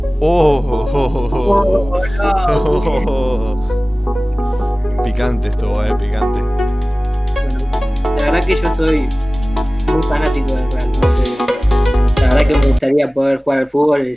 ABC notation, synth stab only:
X:1
M:4/4
L:1/16
Q:"Swing 16ths" 1/4=131
K:F#dor
V:1 name="Synth stab"
z3 [EFA] z2 [EFA] z [EFA] z2 [EFA] z4 | z3 [EFA] z2 [EFA]8- [EFA]2 | z3 [B,FG] z2 [B,FG] z [B,FG] z2 [B,FG] z4 | z3 [B,FG] z2 [B,FG]8- [B,FG]2 |
z3 [EFA] z2 [EFA] z [EFA] z2 [EFA] z4 | z3 [EFA] z2 [EFA]8- [EFA]2 | [B,FG]3 [B,FG] z2 [B,FG] z [B,FG] z2 [B,FG] z4 |]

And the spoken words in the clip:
Oh, oh, oh, Picante estuvo, eh, picante. Bueno, la verdad que yo soy muy fanático del Real, ¿no? Pero la verdad que me gustaría poder jugar al fútbol.